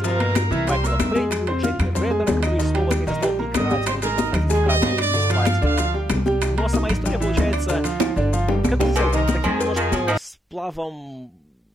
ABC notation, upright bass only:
X:1
M:4/4
L:1/8
Q:1/4=188
K:Cm
V:1 name="Upright bass" clef=bass
G,,3 C,,3 F,,2- | F,,3 F,,3 E,,2- | E,,3 B,,,3 A,,,2- | A,,,3 E,,3 G,,2- |
G,,3 D,,3 C,,2- | C,,3 =A,,,3 D,,2- | D,,3 G,,,3 C,,2- | C,,3 F,,3 A,,2 |]